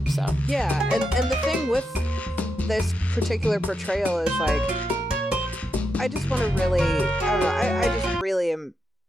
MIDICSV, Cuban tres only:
0, 0, Header, 1, 2, 480
1, 0, Start_track
1, 0, Tempo, 420168
1, 1275, Time_signature, 4, 2, 24, 8
1, 9380, End_track
2, 0, Start_track
2, 0, Title_t, "Cuban tres"
2, 0, Program_c, 0, 25
2, 917, Note_on_c, 0, 68, 80
2, 1032, Note_off_c, 0, 68, 0
2, 1038, Note_on_c, 0, 73, 91
2, 1153, Note_off_c, 0, 73, 0
2, 1157, Note_on_c, 0, 77, 93
2, 1272, Note_off_c, 0, 77, 0
2, 1276, Note_on_c, 0, 78, 108
2, 1387, Note_off_c, 0, 78, 0
2, 1391, Note_on_c, 0, 77, 93
2, 1510, Note_off_c, 0, 77, 0
2, 1510, Note_on_c, 0, 75, 92
2, 1629, Note_off_c, 0, 75, 0
2, 1634, Note_on_c, 0, 73, 81
2, 1749, Note_off_c, 0, 73, 0
2, 1753, Note_on_c, 0, 72, 81
2, 3151, Note_off_c, 0, 72, 0
2, 4871, Note_on_c, 0, 72, 100
2, 5107, Note_off_c, 0, 72, 0
2, 5115, Note_on_c, 0, 73, 104
2, 5349, Note_off_c, 0, 73, 0
2, 5356, Note_on_c, 0, 65, 71
2, 5589, Note_off_c, 0, 65, 0
2, 5597, Note_on_c, 0, 70, 80
2, 5829, Note_off_c, 0, 70, 0
2, 5833, Note_on_c, 0, 73, 113
2, 6067, Note_off_c, 0, 73, 0
2, 6073, Note_on_c, 0, 72, 97
2, 6217, Note_off_c, 0, 72, 0
2, 7273, Note_on_c, 0, 65, 67
2, 7737, Note_off_c, 0, 65, 0
2, 7751, Note_on_c, 0, 73, 70
2, 8216, Note_off_c, 0, 73, 0
2, 8228, Note_on_c, 0, 66, 80
2, 8461, Note_off_c, 0, 66, 0
2, 8470, Note_on_c, 0, 73, 69
2, 8934, Note_off_c, 0, 73, 0
2, 8941, Note_on_c, 0, 61, 78
2, 9177, Note_off_c, 0, 61, 0
2, 9180, Note_on_c, 0, 65, 74
2, 9380, Note_off_c, 0, 65, 0
2, 9380, End_track
0, 0, End_of_file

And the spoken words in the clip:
So. Yeah, and and the thing with this particular portrayal is like I just want to really I don't know, I I just really am